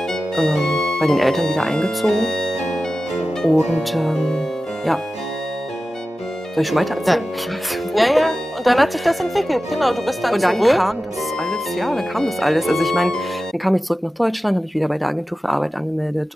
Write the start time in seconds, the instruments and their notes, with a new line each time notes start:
Already playing: harpsichord D#4 F#4 A#4
0.07 bassoon F#2, harpsichord F#2, violin F#5
0.33 violin A#5
0.54 harpsichord C4 F4 A4
0.58 bassoon F2, harpsichord F2, violin C#6
1.08 bassoon F#2, harpsichord F#2, violin C6
1.34 violin A#5
1.58 bassoon A2, harpsichord A2, violin F5
2.05 bassoon F#2, harpsichord A#3 C#4 A#4, violin A#5
2.09 harpsichord F#2
2.55 harpsichord A#3 C#4 A#4, violin G#5
2.59 bassoon F2, harpsichord F2
2.84 violin F#5
3.06 harpsichord C4 D#4 A4, violin F5
3.10 bassoon F2, harpsichord F2
3.36 violin D#5
3.58 bassoon A#2, harpsichord A#3 C#4 A#4, violin C#5
3.62 harpsichord A#2
4.14 bassoon C3, harpsichord C3
4.66 bassoon G#2, harpsichord G#2, violin F5
4.91 violin G#5
5.14 harpsichord G#3 C#4 F4, violin A#5
5.18 bassoon C#3, harpsichord C#3
5.68 bassoon A#2, harpsichord A#2, violin G#5
5.94 violin F#5
6.19 harpsichord F#2, bassoon F#2, violin F5
6.44 violin D#5
6.65 bassoon F2, harpsichord G#3 C#4 F4, violin C#5
6.69 harpsichord F2
7.19 bassoon F#2, harpsichord F#2
7.45 violin D#5
7.69 bassoon F2, harpsichord F2, violin F5
7.94 violin G#5
8.15 bassoon D#2, harpsichord A#3 D#4 F#4
8.19 harpsichord D#2, violin A#5
8.70 harpsichord F#2, bassoon F#2, violin G#5
8.95 violin F#5
9.19 bassoon F2, harpsichord F2, violin F5
9.43 violin C#5
9.63 harpsichord A#3 D#4 A#4
9.67 bassoon F#2, harpsichord F#2, violin D#5
10.17 bassoon A#2, harpsichord A#2
10.41 violin F#5
10.66 bassoon G#2, harpsichord G#2
11.11 harpsichord D#4 F#4 A#4
11.15 bassoon D#2, harpsichord D#2, violin C6
11.65 bassoon F2, harpsichord F2, violin A#5
11.90 violin G#5
12.14 bassoon F#2, harpsichord F#2, violin F#5
12.40 violin A#5
12.60 bassoon F2, harpsichord C4 F4 A4
12.64 harpsichord F2, violin C#6
13.13 bassoon F#2, harpsichord F#2, violin C6
13.38 violin A#5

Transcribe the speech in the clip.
Ähm, bei den Eltern wieder eingezogen. Mhm. Und ähm, ja. Soll ich schon weiter erzählen? Ja, ja. Und dann hat sich das entwickelt. Genau. Du bist dann Und dann zurück. kam das alles, ja, dann kam das alles. Also ich meine, dann kam ich zurück nach Deutschland, habe ich wieder bei der Agentur für Arbeit angemeldet